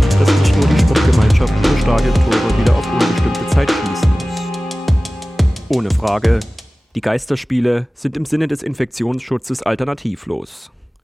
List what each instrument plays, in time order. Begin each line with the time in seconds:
Already playing: string section G3 D4 G4 A#4
0.02 snare, closed hi-hat, shaker
0.11 detuned saw bass G2, snare, closed hi-hat, ride, shaker
0.28 snare, closed hi-hat, ride
0.36 snare, shaker
0.45 kick, snare, open hi-hat, ride, shaker
0.53 snare, closed hi-hat, ride
0.62 detuned saw bass D2, snare, closed hi-hat, high tom, ride
0.70 snare, high tom, ride
0.79 kick, closed hi-hat, high tom, ride, shaker
0.88 mid tom, shaker
0.96 snare, closed hi-hat, mid tom, ride
1.05 kick, snare, closed hi-hat, mid tom
1.13 snare, closed hi-hat, mid tom, ride, shaker
1.22 snare, closed hi-hat, mid tom
1.30 detuned saw bass F1, string section F3 C4 G4 G#4, kick, closed hi-hat, ride
1.38 snare
1.47 detuned saw bass G#1, closed hi-hat, ride
1.56 snare
1.64 detuned saw bass D#1, snare, closed hi-hat, ride
1.81 closed hi-hat, ride
1.90 ride
1.98 closed hi-hat, open hi-hat
2.07 ride
2.14 kick, closed hi-hat, ride
2.32 snare, closed hi-hat, ride
2.41 ride
2.49 detuned saw bass G#1, snare, closed hi-hat, ride
2.58 snare
2.66 kick, closed hi-hat, ride
2.76 snare
2.83 snare, closed hi-hat, ride
3.00 snare, closed hi-hat, ride
3.10 snare
3.18 kick, closed hi-hat, ride
3.35 closed hi-hat, ride
3.43 ride
3.52 kick, closed hi-hat, ride
3.68 snare, closed hi-hat, ride
3.86 closed hi-hat, ride
4.03 kick, closed hi-hat
4.20 closed hi-hat
4.37 closed hi-hat
4.54 closed hi-hat
4.71 closed hi-hat
4.88 kick, closed hi-hat
5.05 closed hi-hat
5.22 closed hi-hat
5.39 kick, closed hi-hat
5.56 closed hi-hat
5.73 closed hi-hat
5.90 kick, closed hi-hat
6.07 closed hi-hat
6.24 kick, closed hi-hat
6.41 closed hi-hat
6.59 closed hi-hat